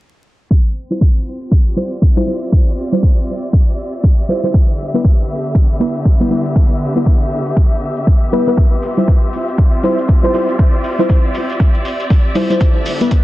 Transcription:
0.51 C4, kick, closed hi-hat
0.90 G3 E4 F4 C5, closed hi-hat
1.01 kick, closed hi-hat
1.37 G4
1.41 closed hi-hat
1.51 kick, closed hi-hat
1.66 closed hi-hat
1.71 D5
1.76 G3 E4 F4 C5
1.92 closed hi-hat
1.99 E5, kick, closed hi-hat
2.16 G3 E4 F4 C5
2.27 G3 E4 F4 C5
2.42 closed hi-hat
2.52 kick, closed hi-hat
2.92 G3 E4 F4 C5, closed hi-hat
3.03 kick, closed hi-hat
3.43 closed hi-hat
3.53 kick, closed hi-hat
3.68 closed hi-hat
3.93 closed hi-hat
4.04 kick, closed hi-hat
4.28 G3 E4 F4 C5
4.43 G3 E4 F4 C5, closed hi-hat
4.54 D3, kick, closed hi-hat
4.82 B3
4.94 G3 B3 E4 B4, closed hi-hat
5.04 kick, closed hi-hat
5.45 closed hi-hat
5.55 kick, closed hi-hat
5.70 closed hi-hat
5.80 G3 B3 E4 B4
5.95 closed hi-hat
6.05 kick, closed hi-hat
6.20 G3 B3 E4 B4
6.30 G3 B3 E4 B4
6.45 closed hi-hat
6.56 kick, closed hi-hat
6.95 G3 B3 E4 B4, closed hi-hat
7.06 kick, closed hi-hat
7.21 closed hi-hat
7.46 closed hi-hat
7.57 kick, closed hi-hat
7.71 closed hi-hat
7.97 closed hi-hat
8.07 kick, closed hi-hat
8.32 G3 B3 E4 B4
8.47 G3 B3 E4 B4, closed hi-hat
8.57 C4, kick, closed hi-hat, shekere
8.72 F4
8.83 open hi-hat, shekere
8.97 G3 E4 F4 C5, closed hi-hat, shekere
9.08 kick, closed hi-hat, shekere
9.33 open hi-hat, shekere
9.47 D5, closed hi-hat, shekere
9.57 kick, closed hi-hat, shekere
9.73 closed hi-hat
9.83 G3 E4 F4 C5, open hi-hat, shekere
9.98 closed hi-hat, shekere
10.07 kick, closed hi-hat, shekere
10.23 G3 E4 F4 C5
10.33 G3 E4 F4 C5, open hi-hat, shekere
10.49 closed hi-hat, shekere
10.58 kick, closed hi-hat, shekere
10.84 open hi-hat, shekere
10.99 G3 E4 F4 C5, closed hi-hat, shekere
11.09 kick, closed hi-hat, shekere
11.35 open hi-hat, shekere
11.50 closed hi-hat, shekere
11.60 kick, closed hi-hat, shekere
11.75 closed hi-hat
11.85 open hi-hat, shekere
12.00 closed hi-hat, shekere
12.10 kick, open hi-hat, shekere
12.35 G3 E4 F4 C5, open hi-hat, shekere
12.50 G3 E4 F4 C5, closed hi-hat, shekere
12.61 D3, kick, closed hi-hat, shekere
12.79 B3
12.86 open hi-hat, shekere
13.00 G3 B3 E4 B4, closed hi-hat, shekere
13.11 kick, closed hi-hat, shekere

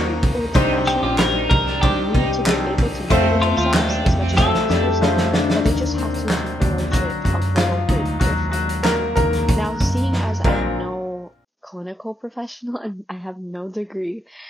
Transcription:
Already playing: D#2 A#3 D#4 F#4 A#4 C5 D#5
0.23 kick, open hi-hat, ride
0.54 C2 C3 C4 D4 D#4 G4 C5, kick, hi-hat pedal, ride
0.87 G4, ride
1.03 A#1 F4 G4
1.18 C4 D4 D#4 G4 A#4 C5, snare, clap, ride
1.35 D#4
1.50 C2 A#4, kick, ride
1.67 D4, snare
1.81 C4 D4 D#4 G4 C5, kick, ride
2.15 C2 D#4, kick, ride
2.46 C4 D4 D#4 G4 A4, snare, clap, ride
2.78 kick, open hi-hat, ride
3.10 F2 A3 C4 F4 A4 C5, kick, hi-hat pedal, ride
3.42 F4, ride
3.57 D#2 F4
3.73 A3 C4 F4 G4 A4 C5, snare, clap, ride
3.90 D4
4.06 F2, kick, ride
4.22 C4
4.37 A3 C4 F4 A4 C5, kick, snare
4.54 snare
4.69 F2 G3 D4 G4, snare
5.01 F3 A3 C4 F4 A4 C5, snare
5.18 snare
5.33 D3 D4, snare
5.50 snare
5.65 D#2 D#3 F#3 A#3, kick, closed hi-hat
5.82 closed hi-hat
5.96 C3 C4, closed hi-hat
6.14 closed hi-hat
6.28 C3 C4, snare, clap, closed hi-hat
6.46 closed hi-hat
6.60 D#2 D3 D4, kick, closed hi-hat
6.78 snare, closed hi-hat
6.92 F#3 F#4, kick, closed hi-hat
7.10 closed hi-hat
7.24 F#2 F#3 F#4, kick, closed hi-hat
7.41 closed hi-hat
7.56 F3 F4, snare, clap, closed hi-hat
7.88 D2 F#3 D#4, kick, closed hi-hat
8.05 closed hi-hat
8.20 D#2 F#3 F#4, kick, closed hi-hat
8.52 F#3 F#4, closed hi-hat
8.69 closed hi-hat
8.83 A#3 A#4, snare, clap, closed hi-hat
9.16 D#2 D#3 F#3 A#3 A#4, kick, closed hi-hat
9.33 snare, closed hi-hat
9.48 kick, closed hi-hat
9.64 closed hi-hat
9.80 F#2, kick, closed hi-hat
9.97 closed hi-hat
10.13 snare
10.44 A#1 C4 D4 F4 A#4, kick, crash

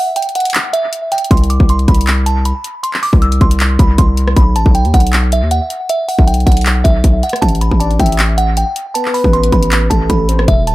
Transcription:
Already playing: F#5
0.16 G5, closed hi-hat
0.22 closed hi-hat
0.29 closed hi-hat
0.35 F#5, closed hi-hat
0.40 closed hi-hat
0.45 closed hi-hat
0.50 closed hi-hat
0.54 clap, closed hi-hat
0.73 E5, closed hi-hat
0.93 closed hi-hat
1.12 G5, closed hi-hat
1.18 closed hi-hat
1.24 closed hi-hat
1.31 C2 C6, kick, closed hi-hat
1.37 closed hi-hat
1.44 closed hi-hat
1.50 D6, closed hi-hat
1.60 C2, kick
1.69 C6, closed hi-hat
1.79 closed hi-hat
1.88 C2 B5, kick, closed hi-hat
1.95 closed hi-hat
2.01 closed hi-hat
2.07 clap, closed hi-hat
2.26 A5, closed hi-hat
2.45 B5, closed hi-hat
2.64 closed hi-hat
2.83 C6, closed hi-hat
2.94 clap
3.03 D6, open hi-hat
3.13 C2, kick
3.22 E6, closed hi-hat
3.32 closed hi-hat
3.41 C2 C6, kick, closed hi-hat
3.51 closed hi-hat
3.60 clap, closed hi-hat
3.79 C2 B5, kick, closed hi-hat
3.98 C2 C6, kick, closed hi-hat
4.17 closed hi-hat
4.28 cross-stick
4.36 B1 B5, kick, closed hi-hat
4.56 A1 A5, closed hi-hat
4.66 B1, kick
4.75 G5, closed hi-hat
4.85 D#2, closed hi-hat
4.94 B1 F#5, kick, closed hi-hat
5.00 closed hi-hat
5.07 closed hi-hat
5.13 clap, closed hi-hat
5.32 E5, closed hi-hat
5.42 D#2
5.51 F#5, closed hi-hat
5.70 closed hi-hat
5.89 E5, closed hi-hat
6.09 F#5, open hi-hat
6.19 B1, kick
6.27 G5, closed hi-hat
6.34 closed hi-hat
6.40 closed hi-hat
6.46 B1 F#5, kick, closed hi-hat
6.52 closed hi-hat
6.57 closed hi-hat
6.61 closed hi-hat
6.66 clap, closed hi-hat
6.84 B1 E5, kick, closed hi-hat
7.04 B1, kick, closed hi-hat
7.23 F#5, closed hi-hat
7.29 cross-stick, closed hi-hat
7.36 closed hi-hat
7.42 A1 A5, kick, closed hi-hat
7.49 closed hi-hat
7.55 closed hi-hat
7.61 B5, closed hi-hat
7.71 A1, kick
7.80 D5 A5, closed hi-hat
7.91 closed hi-hat
8.00 A1 E5 G5, kick, closed hi-hat
8.06 closed hi-hat
8.12 closed hi-hat
8.19 clap, closed hi-hat
8.38 F#5, closed hi-hat
8.57 G5, closed hi-hat
8.76 closed hi-hat
8.94 B4 A5, closed hi-hat
9.05 clap
9.14 B5, open hi-hat
9.24 A1, kick
9.33 C6, closed hi-hat
9.43 closed hi-hat
9.52 A1 B5, kick, closed hi-hat
9.63 closed hi-hat
9.72 clap, closed hi-hat
9.90 A1 A4 A5, kick, closed hi-hat
10.10 A1 B5, kick, closed hi-hat
10.29 C5, closed hi-hat
10.39 cross-stick
10.48 E1 E5, kick, closed hi-hat
10.67 D1 A5, closed hi-hat

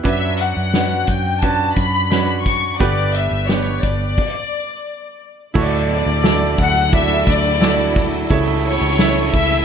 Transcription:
0.03 F#2 F#3 C#4 D4 F#4 B4 E5, kick, closed hi-hat
0.39 F#5, closed hi-hat
0.57 F#2
0.74 C#4 D4 F#4 B4, snare, closed hi-hat
1.07 F#2 G5, kick, closed hi-hat
1.41 C#4 D4 F#4 B4 A5, kick, closed hi-hat
1.75 F#2 B5, kick, closed hi-hat
2.10 C#4 D4 F#4 B4, snare, closed hi-hat
2.45 C#6, kick, snare, closed hi-hat
2.79 G1 G2 D3 B3 D4 G4 B4 D5, kick, closed hi-hat
3.13 E5, closed hi-hat
3.31 G1
3.48 B3 D4 G4 B4 C#5, snare, closed hi-hat
3.83 G1 D5, kick, closed hi-hat
4.18 kick, crash
5.54 D2 A2 D3 F#3 A3 E4 F#4 A4 C#5, kick, crash
5.62 D5
5.89 D5, ride
6.06 D2
6.23 E4 F#4 A4 D5, snare, ride
6.58 D2 F#5, kick, ride
6.92 E4 F#4 A4 D5 E5, kick, ride
7.27 D2 D5, kick, ride
7.60 E4 F#4 A4 D5, snare, ride
7.96 kick, snare, ride
8.30 C#2 C#3 E3 A3 E4 A4 C#5 E5, kick, ride
8.64 C#5, ride
8.81 C#2
8.99 E4 A4 C#5 E5, snare, ride
9.33 C#2 E5, kick, ride

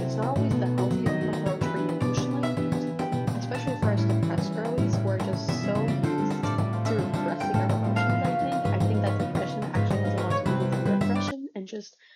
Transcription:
Already playing: C3 F#3 E4 A4 C5 F#5
0.10 pandeiro
0.22 pandeiro
0.36 A2 A3 D#4 F#4, pandeiro
0.51 B2, pandeiro
0.65 pandeiro
0.78 A3 D#4 F#4, pandeiro
0.91 F#3, pandeiro
1.06 D#3 F#3 D#5, pandeiro
1.21 A3 D#4 F#4, pandeiro
1.33 pandeiro
1.46 C#5, pandeiro
1.61 E3 B3 D4 G4 B4, pandeiro
1.76 B3 D4 G4, pandeiro
1.89 pandeiro
2.00 B2 D5, pandeiro
2.16 B2 B3 D4 G4, pandeiro
2.31 pandeiro
2.43 E5, pandeiro
2.56 E3 B3 D4 G4, pandeiro
2.72 E3 B3 D4 G4, pandeiro
2.87 pandeiro
2.99 B3 D4 G4 G5, pandeiro
3.12 B2, pandeiro
3.27 A#2, pandeiro
3.42 D4 G4, pandeiro
3.54 A5, pandeiro
3.67 pandeiro
3.82 A2 G3 C#4 E4, pandeiro
3.97 G3 C#4 E4, pandeiro
4.10 pandeiro
4.22 E3, pandeiro
4.38 E3 G3 C#4 E4, pandeiro
4.52 pandeiro
4.65 pandeiro
4.78 A2 G3 C#4 E4, pandeiro
4.93 A2 G3 C#4 E4, pandeiro
5.07 pandeiro
5.20 A2 G3 C#4 E4, pandeiro
5.33 pandeiro
5.48 B2 E3 E5, pandeiro
5.63 G3 C#4 E4, pandeiro
5.75 C#3, pandeiro
5.88 G3 C4 F4 D5, pandeiro
6.03 D3 D4 A4 C5 F5, pandeiro
6.18 G3 C4 F4, pandeiro
6.30 D4 A4 C5 F5, pandeiro
6.43 A2 D4 A4 C5 D5 F5, pandeiro
6.58 A2 G3 C4 F4, pandeiro
6.73 A4 C5 F5, pandeiro
6.85 D4 A4 C5 E5 F5, pandeiro
6.99 D3 G3 C4 F4 A4 C5 F5, pandeiro
7.13 D3 G3 C4 D4 F4 A4 C5 F5, pandeiro
7.28 C5 F5, pandeiro
7.40 G3 C4 F4 G5, pandeiro
7.53 A2 D4 A4 C5 F5, pandeiro
7.69 A2, pandeiro
7.83 G3 C4 F4 A4 C5 F5, pandeiro
7.95 D4 A4 C5 F5, pandeiro
8.09 F3 B3 D#4 A4 C5 F5, pandeiro
8.24 C#3 F4 B4 C#5 F5, pandeiro
8.39 F3 B3 D#4, pandeiro
8.51 F4 B4 C#5 F5, pandeiro
8.64 G#2 F4 B4 C#5 F5, pandeiro
8.80 G#2 F3 B3 D#4, pandeiro
8.94 B4 C#5 F5, pandeiro
9.06 F4 B4 C#5 F5, pandeiro
9.19 C#3 F3 B3 D#4 B4 C#5 F5, pandeiro
9.35 C#3 F3 B3 D#4 F4 B4 C#5 F5, pandeiro
9.49 B4 C#5 F5, pandeiro
9.62 F3 B3 D#4, pandeiro
9.75 G#2 F4 B4 C#5 F5, pandeiro
9.90 G#2 D#5, pandeiro
10.04 F3 B3 D#4 B4 C#5 F5, pandeiro
10.17 F4 B4 C#5 F5, pandeiro
10.30 B4 C#5 F5, pandeiro
10.45 C3 G3 B3 E4 B4 C5 G5, pandeiro
10.60 G3 B3 E4, pandeiro
10.72 E4 B4 C5 G5, pandeiro
10.85 G3 E4 B4 C5 G5, pandeiro
11.01 G2 G3 B3 E4 E5, pandeiro
11.14 B4 C5 D5 G5, pandeiro
11.28 E4, pandeiro

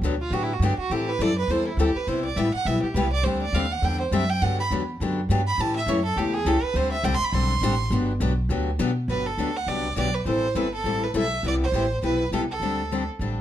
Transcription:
0.01 D2 D3 F#3 B3 D4 G4
0.22 F4
0.31 A2 D3 F#3 B3 D4 F#4 G4
0.43 E4
0.53 F#4
0.60 G2 D3 F#3 B3 D4 G4
0.78 F#4, muted upright bass stroke
0.90 A2 E3 G3 C4 E4 G4 A4
1.08 B4
1.19 F#2 E3 G3 C4 E4 A4 D5
1.38 B4
1.48 E2 E3 G3 C4 E4 A4 C5
1.68 E4
1.77 D2 E3 G3 C4 E4 G4 A4
1.95 B4, muted upright bass stroke
2.07 C2 C3 G3 B3 E4 G4 C5
2.25 D5
2.36 A1 C3 G3 B3 E4 G4 E5
2.54 F#5, muted upright bass stroke
2.65 B1 C3 G3 B3 E4 G4 E5
2.83 G4, muted upright bass stroke
2.94 C2 C3 G3 B3 E4 G4 B4
3.13 D5
3.23 D2 D3 G3 C4 D4 G4 C5
3.42 D5
3.53 D#2 D3 G3 C4 D4 G4 F5
3.72 F#5
3.82 E2 D3 G3 C4 D4 G4 G5
4.01 C5
4.11 F#2 D3 G3 C4 D4 G4 E5
4.30 G5
4.42 G2 D3 F#3 B3 D4 G4 F#5
4.60 B5
4.70 E2 D3 F#3 B3 D4 G4
5.00 F#2 D3 F#3 B3 D4 G4
5.29 G2 D3 F#3 B3 D4 G4
5.47 B5
5.58 A2 C#3 E3 A3 C#4 G4 A5
5.77 E5
5.86 F#2 C#3 E3 A3 C#4 G4 C#5
6.05 A4
6.16 E2 C#3 E3 A3 C#4 G4
6.34 G#4
6.45 C#2 C#3 E3 A3 C#4 G4 A4
6.63 B4, muted upright bass stroke
6.74 D2 D3 G3 C4 D4 G4 C5
6.92 E5
7.03 C2 D3 G3 C4 D4 G4 G5
7.15 C6
7.20 muted upright bass stroke
7.24 B5
7.32 B1 D3 G3 C4 D4 G4 C6
7.62 A1 D3 G3 C4 D4 G4
7.90 G1 D3 F#3 B3 D4 G4
8.20 B1 D3 F#3 B3 D4 G4
8.49 D2 D3 F#3 B3 D4 G4
8.79 B2 D3 F#3 B3 D4 G4
9.08 G1 D3 F#3 B3 D4 G4 B4
9.26 A4
9.38 D2 D3 F#3 B3 D4 G4
9.57 F#5
9.67 C2 D3 F#3 B3 D4 G4 D5
9.96 B1 D3 F#3 B3 D4 G4 D5
10.14 B4
10.25 A1 E3 G3 C4 E4 A4 C5
10.55 G1 E3 G3 C4 E4 A4 B4
10.75 A4
10.84 A1 E3 G3 C4 E4 A4
11.04 B4
11.14 B1 E3 G3 C4 E4 A4 E5
11.43 C2 C3 G3 B3 E4 G4
11.47 D5
11.64 C5
11.72 A1 C3 G3 B3 E4 G4
12.03 B1 C3 G3 B3 E4 G4 B4
12.32 C2 C3 G3 B3 E4 G4 A4
12.51 A4
12.60 D2 D3 G3 C4 D4 G4
12.91 D3 G3 C4 D4 G4
13.19 A1 D3 G3 C4 D4 G4

